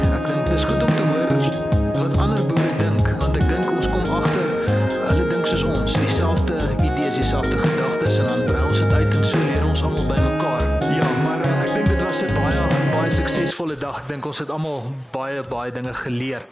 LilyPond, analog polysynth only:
\new Staff \with { instrumentName = "Analog polysynth" } { \time 4/4 \key des \major \tempo 4 = 71 <f c' des' ees' aes'>4. <f c' des' ees' aes'>2~ <f c' des' ees' aes'>8 | <ges bes c' ees' aes'>4. <ges bes c' ees' aes'>4. <ges bes c' ees' aes'>4 | <ges bes c' ees' aes'>4. <ges bes c' ees' aes'>2~ <ges bes c' ees' aes'>8 | <ees c' des' ees' aes'>4. <f des' ees' aes' c''>4. <f des' ees' aes' c''>4 | }